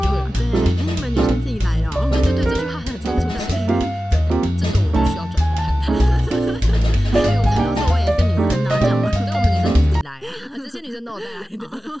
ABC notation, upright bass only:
X:1
M:4/4
L:1/8
Q:"Swing" 1/4=191
K:Bb
V:1 name="Upright bass" clef=bass
C,,2 B,,,2 F,,2 C,,2 | B,,,2 A,,,2 C,,2 F,,2 | =E,,2 D,,2 E,, z ^F,,2 | G,,2 E,,2 F,,2 (3G,, E,, C,, |
F,,2 E,,2 ^C,,2 _C,,2 | B,,,2 A,,,2 G,,,2 _A,,,2 | C,,2 E,,2 F,,2 C,2 | B,,2 G,,2 F,,2 D,,2 |]